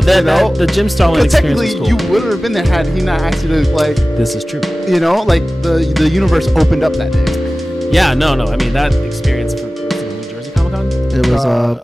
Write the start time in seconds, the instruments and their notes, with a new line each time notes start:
0.00 upright bass C2, vibraphone C4 E4 G4 A#4 C5, kick, closed hi-hat
0.21 closed hi-hat
0.36 closed hi-hat
0.55 closed hi-hat
0.68 cross-stick, snare, closed hi-hat
0.99 upright bass E2, vibraphone C4 E4 G4 A#4 C5, kick, closed hi-hat
1.20 kick, closed hi-hat
1.31 upright bass D2, vibraphone C4 D4 F4 A4 C5, kick, closed hi-hat
1.66 closed hi-hat
1.83 vibraphone C4 D4 F4 A4 C5, kick, closed hi-hat
1.99 cross-stick, snare, closed hi-hat
2.19 snare, closed hi-hat
2.31 closed hi-hat
2.53 closed hi-hat
2.64 upright bass F1, vibraphone D4 F4 A4 C5 D5, kick, closed hi-hat
2.85 closed hi-hat
3.00 closed hi-hat
3.19 closed hi-hat
3.32 cross-stick, snare, closed hi-hat
3.63 upright bass A1, vibraphone D4 F4 A4 C5 D5, kick, closed hi-hat
3.84 closed hi-hat
3.96 upright bass A#1, vibraphone D4 F4 A4 A#4 D5, kick, closed hi-hat
4.30 closed hi-hat
4.49 vibraphone D4 F4 A4 A#4 D5, closed hi-hat
4.63 cross-stick, snare, closed hi-hat
4.83 closed hi-hat
4.95 closed hi-hat
5.17 closed hi-hat
5.27 upright bass C2, vibraphone C4 E4 G4 A#4 C5, kick, closed hi-hat
5.48 closed hi-hat
5.64 closed hi-hat
5.83 closed hi-hat
5.96 cross-stick, snare, closed hi-hat
6.15 closed hi-hat
6.27 upright bass E2, vibraphone C4 E4 G4 A#4 C5, kick, closed hi-hat
6.48 kick, closed hi-hat
6.58 upright bass D2, vibraphone C4 D4 F4 A4 C5, kick, closed hi-hat
6.94 upright bass C2, closed hi-hat
7.11 upright bass C2, vibraphone C4 D4 F4 A4 C5, kick, closed hi-hat
7.27 upright bass D2, cross-stick, snare, closed hi-hat
7.59 upright bass E2, closed hi-hat
7.81 closed hi-hat
7.91 upright bass F1, vibraphone D4 F4 A4 C5 D5, kick, closed hi-hat
8.12 closed hi-hat
8.27 closed hi-hat
8.47 closed hi-hat
8.60 cross-stick, snare, closed hi-hat
8.90 upright bass A1, vibraphone D4 F4 A4 C5 D5, kick, closed hi-hat
9.11 closed hi-hat
9.23 upright bass A#1, vibraphone D4 F4 A4 A#4 D5, kick, closed hi-hat
9.57 closed hi-hat
9.76 vibraphone D4 F4 A4 A#4 D5, closed hi-hat
9.91 cross-stick, snare, closed hi-hat
10.10 closed hi-hat
10.23 closed hi-hat
10.45 closed hi-hat
10.55 upright bass C2, vibraphone C4 E4 G4 A#4 C5, kick, closed hi-hat
10.76 closed hi-hat
10.91 closed hi-hat
11.10 closed hi-hat
11.24 cross-stick, snare, closed hi-hat